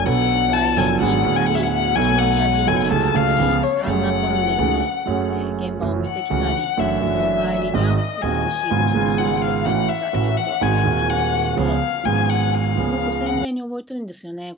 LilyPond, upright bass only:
\new Staff \with { instrumentName = "Upright bass" } { \clef bass \time 4/4 \key fis \minor \tempo 4 = 126 b,,4. fis,,8 gis,,8 d,4. | b,,4. fis,,8 cis,8 cis,8 cis,8 r8 | fis,,4. cis,8 r8 fis,,4. | fis,,8 r8 cis,8 r8 fis,,8 fis,,4. |
gis,,8 r8 dis,8 r8 gis,,8 gis,,4. | a,,8 r8 a,,8 r8 gis,,8 dis,4. | cis,8 r8 gis,,4. cis,4. | }